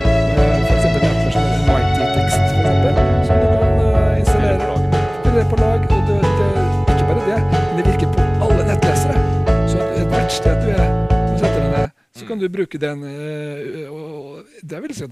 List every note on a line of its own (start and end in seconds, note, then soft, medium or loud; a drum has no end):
0.00 1.69 A2 medium
0.00 0.66 C#3 loud
0.00 1.69 E3 medium
0.00 0.66 C#4 loud
0.00 0.04 E4 loud
0.00 0.05 A4 medium
0.00 0.05 C#5 medium
0.00 0.05 E5 loud
0.00 0.37 E5 medium
0.04 0.32 A1 loud
0.04 0.35 E4 medium
0.04 0.36 A4 medium
0.04 0.36 C#5 medium
0.04 0.36 E5 medium
0.04 kick medium
0.04 hi-hat pedal medium
0.04 open hi-hat medium
0.20 open hi-hat medium
0.37 0.64 A1 loud
0.37 0.68 E4 loud
0.37 0.68 A4 medium
0.37 0.68 C#5 medium
0.37 1.31 E5 medium
0.37 0.68 F#5 loud
0.37 kick medium
0.37 hi-hat pedal medium
0.37 open hi-hat medium
0.54 hi-hat pedal medium
0.69 0.97 A1 loud
0.69 1.00 E4 medium
0.69 1.01 A4 medium
0.69 1.01 C#5 medium
0.69 1.01 E5 medium
0.69 kick medium
0.69 hi-hat pedal medium
0.69 open hi-hat medium
0.86 open hi-hat soft
1.02 1.29 A1 medium
1.02 1.33 E4 medium
1.02 1.33 A4 medium
1.02 1.33 C#5 medium
1.02 1.34 E5 medium
1.02 snare loud
1.02 hi-hat pedal medium
1.02 open hi-hat loud
1.19 hi-hat pedal medium
1.19 open hi-hat soft
1.34 1.62 A1 medium
1.34 1.66 E4 medium
1.34 1.66 A4 medium
1.34 1.66 C#5 medium
1.34 1.66 E5 medium
1.34 3.59 F#5 medium
1.34 hi-hat pedal medium
1.34 open hi-hat medium
1.52 hi-hat pedal medium
1.52 open hi-hat medium
1.67 1.94 F#1 medium
1.67 2.61 C#3 medium
1.67 1.98 F#4 loud
1.67 1.98 A4 medium
1.67 1.98 C#5 medium
1.67 1.99 E5 loud
1.67 kick loud
1.67 high tom medium
1.84 high tom medium
1.99 2.26 C#3 medium
1.99 2.26 C#4 medium
1.99 2.30 F#4 medium
1.99 2.30 A4 medium
1.99 2.30 C#5 medium
1.99 2.31 E5 medium
1.99 high tom medium
2.16 2.30 F#1 loud
2.16 high tom medium
2.31 2.59 F#1 loud
2.31 2.58 A2 medium
2.31 2.58 A3 loud
2.31 2.62 F#4 medium
2.31 2.62 A4 medium
2.31 2.63 C#5 medium
2.31 2.63 E5 loud
2.31 mid tom medium
2.49 mid tom medium
2.64 2.92 F#1 loud
2.64 2.91 C#3 loud
2.64 2.91 C#4 loud
2.64 2.94 F#4 medium
2.64 2.95 A4 medium
2.64 2.95 C#5 medium
2.64 2.95 E5 medium
2.64 mid tom medium
2.82 mid tom medium
2.96 3.24 F#1 loud
2.96 3.23 B2 medium
2.96 3.23 B3 loud
2.96 3.27 F#4 loud
2.96 3.28 A4 loud
2.96 3.28 C#5 medium
2.96 3.28 E5 loud
2.96 kick medium
2.96 mid tom medium
3.14 mid tom medium
3.29 3.57 F#1 loud
3.29 3.91 A2 loud
3.29 3.91 A3 loud
3.29 3.60 F#4 medium
3.29 3.60 A4 medium
3.29 3.61 C#5 medium
3.29 3.61 E5 loud
3.29 mid tom loud
3.47 mid tom medium
3.61 3.89 F#1 medium
3.61 3.93 F#4 medium
3.61 3.93 A4 medium
3.61 3.93 C#5 medium
3.61 3.93 E5 loud
3.61 floor tom loud
3.79 floor tom medium
3.94 4.21 F#1 loud
3.94 4.25 F#4 medium
3.94 4.25 A4 medium
3.94 4.25 C#5 medium
3.94 4.26 E5 medium
3.94 floor tom loud
4.11 floor tom medium
4.27 4.54 F#1 loud
4.27 5.21 C#3 medium
4.27 4.57 G#4 loud
4.27 4.58 A4 loud
4.27 4.58 F#5 loud
4.27 kick loud
4.27 closed hi-hat loud
4.59 4.90 G#4 medium
4.59 4.90 A4 medium
4.59 4.91 F#5 medium
4.59 closed hi-hat medium
4.76 5.03 F#1 medium
4.76 closed hi-hat soft
4.92 5.23 G#4 loud
4.92 5.23 A4 loud
4.92 5.23 F#5 loud
4.92 snare medium
4.92 closed hi-hat medium
5.09 closed hi-hat soft
5.25 5.52 F#1 loud
5.25 5.55 G#4 medium
5.25 5.56 A4 medium
5.25 5.56 F#5 medium
5.25 kick medium
5.25 closed hi-hat medium
5.41 closed hi-hat medium
5.57 5.84 F#1 loud
5.57 5.88 G#4 medium
5.57 5.88 A4 medium
5.57 5.89 F#5 medium
5.57 kick medium
5.57 closed hi-hat medium
5.90 6.17 F#1 loud
5.90 6.21 A4 medium
5.90 6.21 G#5 medium
5.90 6.21 A5 loud
5.90 kick medium
5.90 closed hi-hat medium
6.07 closed hi-hat soft
6.22 6.49 F#1 medium
6.22 6.53 G#4 loud
6.22 6.53 A4 loud
6.22 6.54 B4 loud
6.22 snare loud
6.22 closed hi-hat loud
6.55 6.82 F#1 medium
6.55 6.86 G#4 medium
6.55 6.86 A4 medium
6.55 6.86 F#5 medium
6.55 open hi-hat medium
6.72 closed hi-hat medium
6.87 7.14 F#1 loud
6.87 7.81 C#3 medium
6.87 7.18 G#4 loud
6.87 7.18 A4 loud
6.87 7.19 F#5 loud
6.87 kick loud
6.87 closed hi-hat loud
7.20 7.51 G#4 medium
7.20 7.51 A4 medium
7.20 7.51 G#5 medium
7.20 closed hi-hat medium
7.36 7.63 F#1 medium
7.36 closed hi-hat soft
7.52 7.83 G#4 loud
7.52 7.84 A4 loud
7.52 7.84 F#5 loud
7.52 snare loud
7.52 closed hi-hat medium
7.69 closed hi-hat soft
7.85 8.12 F#1 loud
7.85 8.16 G#4 medium
7.85 8.16 A4 medium
7.85 8.16 F#5 medium
7.85 kick medium
7.85 closed hi-hat medium
8.01 closed hi-hat medium
8.17 8.44 F#1 loud
8.17 8.48 G#4 medium
8.17 8.48 A4 medium
8.17 8.49 F#5 loud
8.17 kick medium
8.17 closed hi-hat medium
8.34 closed hi-hat soft
8.49 8.77 F#1 loud
8.49 8.80 G#4 medium
8.49 8.81 A4 medium
8.49 8.81 E5 medium
8.49 kick medium
8.49 closed hi-hat medium
8.67 closed hi-hat soft
8.82 9.09 F#1 medium
8.82 9.13 G#4 loud
8.82 9.13 A4 loud
8.82 9.13 F#5 loud
8.82 snare loud
8.82 closed hi-hat loud
9.00 closed hi-hat soft
9.14 9.42 F#1 loud
9.14 9.45 G#4 medium
9.14 9.45 A4 medium
9.14 9.46 F#5 medium
9.14 kick medium
9.14 open hi-hat medium
9.33 closed hi-hat soft
9.46 9.74 A1 loud
9.46 10.41 A2 medium
9.46 10.41 E3 medium
9.46 9.78 A4 loud
9.46 9.78 C#5 loud
9.46 9.78 E5 loud
9.46 kick loud
9.46 closed hi-hat loud
9.79 10.10 A4 medium
9.79 10.10 C#5 medium
9.79 10.11 E5 medium
9.79 closed hi-hat medium
9.96 10.23 A1 medium
9.96 closed hi-hat soft
10.11 10.43 A4 loud
10.11 10.43 C#5 medium
10.11 10.44 F#5 loud
10.11 snare loud
10.11 closed hi-hat medium
10.44 10.72 A1 medium
10.44 10.76 A4 medium
10.44 10.76 C#5 medium
10.44 10.76 E5 medium
10.44 kick medium
10.44 closed hi-hat medium
10.61 closed hi-hat medium
10.77 11.05 A1 loud
10.77 11.08 A4 medium
10.77 11.08 C#5 medium
10.77 11.09 F#5 medium
10.77 kick medium
10.77 closed hi-hat medium
11.10 11.37 A1 loud
11.10 11.41 A4 medium
11.10 11.41 C#5 medium
11.10 11.41 F#5 medium
11.10 kick medium
11.10 closed hi-hat medium
11.27 closed hi-hat soft
11.42 11.70 A1 medium
11.42 11.73 A4 loud
11.42 11.74 C#5 loud
11.42 11.74 E5 loud
11.42 snare loud
11.42 closed hi-hat medium
11.75 11.86 A1 medium
11.75 11.86 A4 medium
11.75 11.86 C#5 medium
11.75 11.86 F#5 medium
11.75 open hi-hat medium